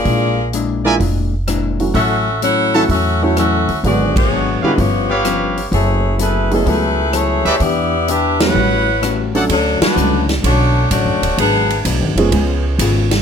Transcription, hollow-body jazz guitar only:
X:1
M:4/4
L:1/8
Q:"Swing" 1/4=127
K:Dlyd
V:1 name="Hollow-body jazz guitar"
[^A,,G,DE] z [A,,G,DE] z [A,,G,DE] z [A,,G,DE] z | [A,,F,CE] z [A,,F,CE] z [A,,F,CE] z [A,,F,CE] z | [G,,F,B,D] z [G,,F,B,D] z [=G,,=F,B,C] z [G,,F,B,C] z | [F,B,EA] z [F,B,EA] z [F,B,EA] z [F,B,EA] z |
[E,B,D=G] z [E,B,DG] z [A,,=G,CF] z [A,,G,CF] z | [D,F,A,C] z [D,F,A,C] z [D,F,A,C] z [D,F,A,C] z | [G,,F,B,D] z [G,,F,B,D] z [C,B,^EG] z [C,B,EG] z |]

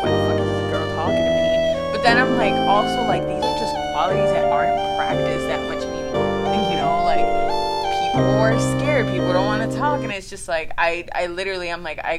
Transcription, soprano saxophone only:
X:1
M:6/8
L:1/8
Q:3/8=59
K:Gm
V:1 name="Soprano saxophone"
e d d =e2 ^c | d g ^f z a f | d f g d2 c | d g f2 a g |
e d d e z c |]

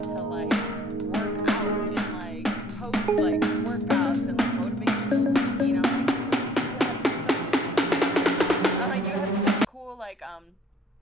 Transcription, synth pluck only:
X:1
M:4/4
L:1/16
Q:"Swing 16ths" 1/4=124
K:G#m
V:1 name="Synth pluck"
z16 | z8 z G D D z4 | C C z8 C C z2 C2- | C2 z12 z2 |
z16 |]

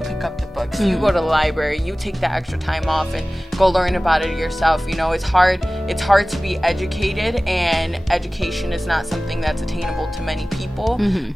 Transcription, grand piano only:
X:1
M:4/4
L:1/8
Q:"Swing 16ths" 1/4=86
K:Emix
V:1 name="Grand piano"
[Fd]2 [Be] [Fd]4 z | [Ec]4 [EB]4 | [Ae]6- [Ae] z | [Ad]2 [E=c]2 [cg]4 |]
V:2 name="Grand piano"
[D,F,B,] z6 z | z3 [G,B,E]3 z2 | [F,A,D]3 [F,A,D] z4 | [E,A,=C]3 [E,A,C] z4 |]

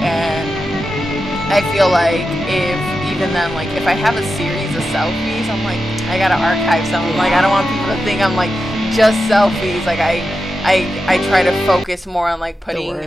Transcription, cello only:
X:1
M:6/8
L:1/8
Q:3/8=51
K:Glyd
V:1 name="Cello"
G2 A A2 E | F2 G G2 D | z4 E D | C2 B, A,2 z |
z4 G2 |]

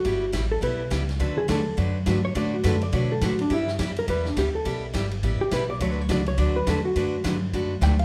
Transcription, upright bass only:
X:1
M:4/4
L:1/8
Q:"Swing" 1/4=208
K:D
V:1 name="Upright bass" clef=bass
G,,,2 A,,,2 B,,,2 C,,2 | D,,2 E,,2 F,,2 G,,2 | A,,2 F,,2 B,,2 A,,2 | G,,2 F,,2 E,,2 D,,2 |
B,,,2 G,,,2 A,,, z B,,,2 | D,,2 C,,2 D,,2 E,,2 | F,,2 G,,2 F,,2 D,,2 |]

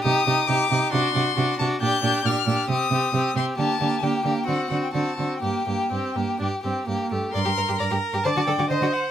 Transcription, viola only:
X:1
M:4/4
L:1/8
Q:1/4=134
K:Gm
V:1 name="Viola"
E E E E D D D D | D D D D C C C C | B, B, B, B, C C C C | B, B, C B, D C B, A, |
B4 d2 c2 |]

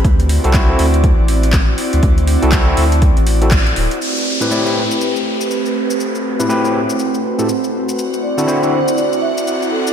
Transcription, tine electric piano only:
X:1
M:4/4
L:1/16
Q:"Swing 16ths" 1/4=121
K:Ador
V:1 name="Tine electric piano"
z3 [CEFA] [CEFc] [CEFA] z8 z2 | z3 [CEFA] [CEFA] [CEFA] z4 z [CEFA] z4 | z3 [A,,CEGB] [A,,CEGd] [A,,CEGB] z8 z2 | z3 [A,,CEGB] [A,,CEGB] [A,,CEGB] z4 z [A,,CEGA] z4 |
z3 [D,CEFA] [D,CEFc] [D,CEFA] z8 z2 |]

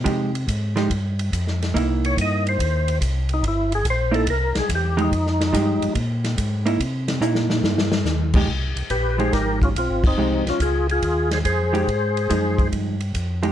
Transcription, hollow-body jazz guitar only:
X:1
M:4/4
L:1/8
Q:"Swing" 1/4=142
K:Fm
V:1 name="Hollow-body jazz guitar"
[F,A,EG] z2 [F,A,EG] z4 | [B,^D=E]4- [B,DE] z3 | z3 [B,^D=E] z3 [F,A,DG] | z2 [F,A,EG]2 z3 [B,E=E] |
z2 [B,^D=E]3 z2 [F,A,DG] | z3 [F,A,EG]3 z2 | [F,A,EG] z6 [F,A,EG] | z2 [F,A,E]3 z2 [F,A,EG] |]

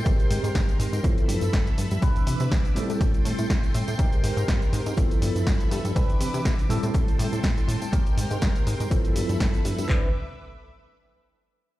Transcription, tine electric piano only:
X:1
M:4/4
L:1/8
Q:"Swing 16ths" 1/4=122
K:C
V:1 name="Tine electric piano"
[_A,CG_B]4 [F,=B,E=A]4 | [E,CDB]3 [G,CEA]4- [G,CEA] | [_A,CG_B]4 [F,=B,E=A]4 | [E,CDB]3 [G,CEA]4- [G,CEA] |
[_A,CG_B]4 [F,=B,E=A]4 | [E,CDB] z6 z |]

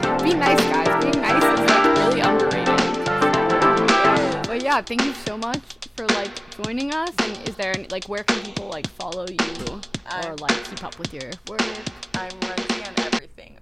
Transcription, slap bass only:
X:1
M:4/4
L:1/16
Q:"Swing 16ths" 1/4=109
K:F
V:1 name="Slap bass" clef=bass
F,,,2 F,,,3 z E,,,2 z G,,, z E,,, z2 G,,,2 | F,,,2 F,,,3 z G,,,2 F,,, E,,, G,,, A,,, z G,,, F,,, G,,, | z16 | z16 |
z16 | z16 |]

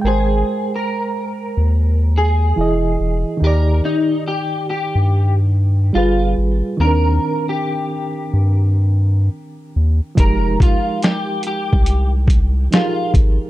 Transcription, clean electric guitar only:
X:1
M:4/4
L:1/16
Q:"Swing 16ths" 1/4=71
K:Cm
V:1 name="Clean electric guitar"
A3 B6- B A6 | B2 E2 G2 G3 z3 F2 z2 | B3 G6 z6 z | B2 F2 G2 G3 z3 F2 z2 |]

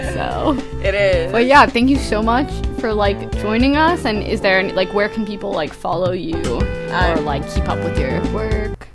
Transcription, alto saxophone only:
X:1
M:4/4
L:1/16
Q:1/4=110
K:G
V:1 name="Alto saxophone"
c2 A4 G4 z4 E2 | F2 G6 B2 ^c2 _B2 A2- | A12 z2 G2 | B3 A A2 d2 B3 A3 G2 |]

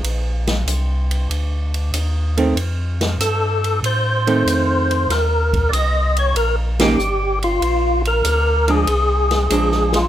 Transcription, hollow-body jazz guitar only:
X:1
M:4/4
L:1/8
Q:"Swing" 1/4=95
K:Fdor
V:1 name="Hollow-body jazz guitar"
z6 z [E,=A,C] | z4 z [E,=A,C]3 | z4 z [E,B,_DG] z2 | z3 [F,A,D] z2 [F,A,D]2 |]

